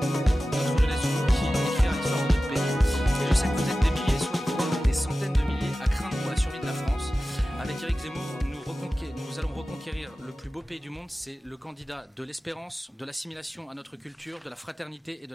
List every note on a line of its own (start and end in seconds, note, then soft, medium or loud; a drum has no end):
0.00 0.22 C#3 medium
0.00 0.49 E3 medium
0.00 0.73 B3 medium
0.00 0.49 B3 medium
0.00 0.09 C#4 medium
0.00 0.49 D#4 medium
0.00 0.50 F#4 loud
0.00 0.74 F#5 medium
0.00 0.73 D#6 medium
0.00 open hi-hat loud
0.00 shaker medium
0.14 0.22 D#4 medium
0.14 closed hi-hat medium
0.14 high bongo medium
0.14 shaker medium
0.26 0.37 C#2 loud
0.26 0.34 B3 loud
0.26 kick loud
0.26 snare loud
0.26 closed hi-hat medium
0.26 shaker medium
0.40 0.47 C#4 medium
0.40 closed hi-hat medium
0.40 shaker soft
0.51 0.72 C#3 loud
0.51 2.01 D#3 loud
0.51 2.02 B3 medium
0.51 2.02 C#4 medium
0.51 0.60 D#4 medium
0.51 2.02 B4 loud
0.51 open hi-hat loud
0.51 shaker medium
0.65 0.73 B3 medium
0.65 closed hi-hat medium
0.65 shaker medium
0.77 0.98 C#2 loud
0.77 0.89 A#3 loud
0.77 4.80 B3 medium
0.77 1.25 B4 loud
0.77 2.79 D#5 medium
0.77 2.79 A#5 medium
0.77 2.79 C#6 medium
0.77 kick loud
0.77 closed hi-hat medium
0.77 shaker medium
0.91 0.98 F#4 medium
0.91 closed hi-hat soft
0.91 shaker soft
1.03 1.30 C#3 medium
1.03 1.11 C#4 medium
1.03 open hi-hat loud
1.03 shaker medium
1.16 1.23 A#3 medium
1.16 closed hi-hat medium
1.16 shaker medium
1.28 1.49 C#2 loud
1.28 1.36 B3 loud
1.28 1.80 C#5 loud
1.28 kick loud
1.28 snare loud
1.28 closed hi-hat medium
1.28 shaker medium
1.42 1.49 C#4 medium
1.42 high conga medium
1.42 low conga medium
1.42 shaker soft
1.54 1.64 C#3 medium
1.54 1.62 A#3 loud
1.54 cross-stick medium
1.54 open hi-hat loud
1.54 low conga medium
1.54 shaker loud
1.67 1.74 B3 medium
1.67 closed hi-hat medium
1.67 shaker medium
1.79 1.89 C#2 medium
1.79 1.87 F#4 loud
1.79 2.56 A#4 loud
1.79 kick loud
1.79 cross-stick medium
1.79 closed hi-hat medium
1.79 shaker medium
1.91 2.00 A#3 medium
1.91 closed hi-hat medium
1.91 low conga medium
1.91 shaker soft
2.04 2.25 C#3 medium
2.04 2.52 D#3 medium
2.04 2.53 B3 medium
2.04 2.12 B3 medium
2.04 2.53 C#4 medium
2.04 2.53 A#4 medium
2.04 open hi-hat loud
2.04 shaker medium
2.17 2.25 C#4 medium
2.17 closed hi-hat medium
2.17 shaker soft
2.30 2.40 C#2 loud
2.30 2.38 A#3 loud
2.30 kick loud
2.30 snare loud
2.30 closed hi-hat medium
2.30 shaker medium
2.42 2.50 B3 medium
2.42 closed hi-hat medium
2.42 shaker soft
2.54 2.76 C#3 loud
2.54 4.05 F#3 medium
2.54 4.05 B3 medium
2.54 2.63 C#4 medium
2.54 4.05 D#4 medium
2.54 4.06 G#4 loud
2.54 4.59 B4 loud
2.54 cross-stick medium
2.54 open hi-hat loud
2.54 shaker medium
2.68 2.76 A#3 medium
2.68 closed hi-hat medium
2.68 shaker medium
2.80 3.01 C#2 loud
2.80 2.92 B3 loud
2.80 4.82 F#5 medium
2.80 4.82 G#5 medium
2.80 4.82 D#6 medium
2.80 kick loud
2.80 closed hi-hat loud
2.80 shaker medium
2.94 3.01 B4 medium
2.94 closed hi-hat medium
2.94 high bongo soft
2.94 shaker soft
3.06 3.34 C#3 medium
3.06 3.14 F#4 medium
3.06 kick medium
3.06 open hi-hat loud
3.06 shaker medium
3.19 3.27 B3 medium
3.19 closed hi-hat medium
3.19 high bongo soft
3.19 shaker medium
3.31 3.52 C#2 loud
3.31 3.39 D#4 loud
3.31 kick loud
3.31 snare loud
3.31 closed hi-hat medium
3.31 shaker medium
3.45 3.52 F#4 medium
3.45 closed hi-hat medium
3.45 high conga medium
3.45 low conga medium
3.45 shaker soft
3.57 3.68 C#3 medium
3.57 3.65 B3 loud
3.57 cross-stick medium
3.57 open hi-hat loud
3.57 low conga medium
3.57 shaker loud
3.70 3.78 D#4 medium
3.70 closed hi-hat medium
3.70 shaker medium
3.82 3.93 C#2 medium
3.82 3.90 B4 loud
3.82 kick loud
3.82 snare medium
3.82 closed hi-hat medium
3.82 shaker medium
3.95 4.03 B3 medium
3.95 snare medium
3.95 closed hi-hat medium
3.95 shaker soft
4.07 4.18 C#3 loud
4.07 4.13 D#4 loud
4.07 kick medium
4.07 snare medium
4.07 open hi-hat loud
4.07 high conga medium
4.07 shaker medium
4.21 4.28 G#4 medium
4.21 muted fingered electric bass stroke soft
4.21 snare medium
4.21 closed hi-hat medium
4.21 high bongo medium
4.21 shaker soft
4.33 4.45 G#4 medium
4.33 snare medium
4.33 closed hi-hat medium
4.33 shaker medium
4.46 4.56 F#3 loud
4.46 4.56 B3 medium
4.46 4.56 D#4 medium
4.46 4.56 G#4 loud
4.46 4.58 B4 medium
4.46 snare medium
4.46 closed hi-hat medium
4.46 shaker soft
4.59 5.10 E3 loud
4.59 5.10 B3 medium
4.59 5.10 D#4 medium
4.59 5.10 A#4 loud
4.59 4.64 B4 loud
4.59 snare medium
4.59 open hi-hat loud
4.59 shaker medium
4.72 4.83 G#4 loud
4.72 snare medium
4.72 closed hi-hat medium
4.72 shaker medium
4.84 5.05 C#2 medium
4.84 12.94 B3 medium
4.84 8.87 F#5 medium
4.84 8.87 D#6 medium
4.84 kick loud
4.84 closed hi-hat medium
4.98 closed hi-hat medium
5.10 5.37 C#3 medium
5.10 open hi-hat loud
5.24 closed hi-hat medium
5.35 5.55 C#2 loud
5.35 5.83 A#4 medium
5.35 kick loud
5.35 closed hi-hat medium
5.48 high conga medium
5.48 low conga medium
5.61 5.71 C#3 medium
5.61 open hi-hat loud
5.61 low conga loud
5.73 closed hi-hat medium
5.86 5.97 C#2 medium
5.86 6.12 G#4 medium
5.86 kick loud
5.86 closed hi-hat medium
6.00 closed hi-hat medium
6.00 low conga medium
6.11 6.32 C#3 medium
6.11 6.59 E3 medium
6.11 6.59 B3 medium
6.11 6.60 D#4 medium
6.11 6.63 F#4 medium
6.11 6.60 F#4 medium
6.11 open hi-hat loud
6.11 high conga medium
6.25 closed hi-hat medium
6.37 6.48 C#2 medium
6.37 kick loud
6.37 closed hi-hat medium
6.50 closed hi-hat medium
6.62 6.83 C#3 loud
6.62 8.12 E3 medium
6.62 8.12 B3 medium
6.62 8.12 D#4 medium
6.62 6.88 E4 medium
6.62 8.13 F#4 loud
6.62 open hi-hat loud
6.75 closed hi-hat medium
6.88 7.08 C#2 medium
6.88 7.24 G#4 medium
6.88 kick loud
6.88 closed hi-hat medium
7.02 closed hi-hat medium
7.13 7.41 C#3 medium
7.13 kick medium
7.13 open hi-hat loud
7.27 7.62 G#4 medium
7.27 closed hi-hat medium
7.39 7.59 C#2 loud
7.39 kick loud
7.39 closed hi-hat medium
7.52 high conga medium
7.65 7.75 C#3 medium
7.65 7.90 B4 loud
7.65 open hi-hat loud
7.65 low conga medium
7.78 closed hi-hat medium
7.89 8.00 C#2 medium
7.89 8.66 C#5 loud
7.89 kick loud
7.89 closed hi-hat medium
8.02 closed hi-hat soft
8.15 8.35 C#3 medium
8.15 8.63 E3 medium
8.15 8.63 B3 medium
8.15 8.63 D#4 medium
8.15 8.63 F#4 medium
8.15 open hi-hat loud
8.15 high conga medium
8.28 closed hi-hat medium
8.40 8.51 C#2 medium
8.40 kick loud
8.40 closed hi-hat medium
8.54 closed hi-hat medium
8.65 8.86 C#3 medium
8.65 10.15 D#3 medium
8.65 10.16 B3 medium
8.65 10.16 C#4 medium
8.65 10.16 A#4 loud
8.65 open hi-hat loud
8.79 closed hi-hat medium
8.91 9.12 C#2 medium
8.91 10.93 D#5 medium
8.91 10.93 A#5 medium
8.91 10.93 C#6 medium
8.91 kick loud
8.91 closed hi-hat medium
9.05 closed hi-hat soft
9.17 9.44 C#3 medium
9.17 open hi-hat loud
9.30 closed hi-hat medium
9.42 9.62 C#2 loud
9.42 kick loud
9.42 closed hi-hat medium
9.55 high conga medium
9.55 low conga medium
9.68 9.78 C#3 medium
9.68 open hi-hat loud
9.68 low conga medium
9.81 closed hi-hat medium
9.92 10.03 C#2 medium
9.92 kick loud
9.92 closed hi-hat medium
10.07 closed hi-hat medium
10.07 low conga medium
10.18 10.39 C#3 medium
10.18 10.66 D#3 medium
10.18 10.66 B3 medium
10.18 10.66 C#4 medium
10.18 10.67 A#4 medium
10.18 open hi-hat medium
10.18 high conga medium
10.31 closed hi-hat medium
10.44 10.54 C#2 medium
10.44 kick loud
10.44 closed hi-hat medium
10.57 closed hi-hat soft
10.68 10.89 C#3 loud
10.68 12.18 F#3 medium
10.68 12.19 B3 medium
10.68 12.19 D#4 medium
10.68 12.19 G#4 loud
10.68 open hi-hat loud
10.83 closed hi-hat medium
10.94 11.15 C#2 medium
10.94 12.96 F#5 medium
10.94 12.96 G#5 medium
10.94 12.96 D#6 medium
10.94 kick loud
10.94 closed hi-hat medium
11.08 closed hi-hat soft
11.20 11.47 C#3 medium
11.20 kick medium
11.20 open hi-hat loud
11.33 closed hi-hat medium
11.45 11.65 C#2 medium
11.45 kick loud
11.45 closed hi-hat medium
11.58 closed hi-hat soft
11.58 high conga medium
11.71 11.81 C#3 medium
11.71 open hi-hat loud
11.71 low conga medium
11.83 closed hi-hat medium
11.96 12.07 C#2 medium
11.96 kick loud
11.96 closed hi-hat medium
12.09 closed hi-hat soft
12.22 12.32 C#3 medium
12.22 kick medium
12.22 open hi-hat loud
12.22 high conga medium
12.36 closed hi-hat medium
12.47 12.58 C#2 medium
12.47 kick loud
12.47 closed hi-hat medium
12.60 12.69 F#3 medium
12.60 12.70 B3 medium
12.60 12.70 D#4 medium
12.60 12.70 G#4 loud
12.60 closed hi-hat soft
12.72 12.83 C#3 medium
12.72 12.96 F#3 medium
12.72 12.96 B3 medium
12.72 12.97 D#4 medium
12.72 12.97 B4 loud
12.72 open hi-hat medium
12.72 high conga medium
12.86 closed hi-hat medium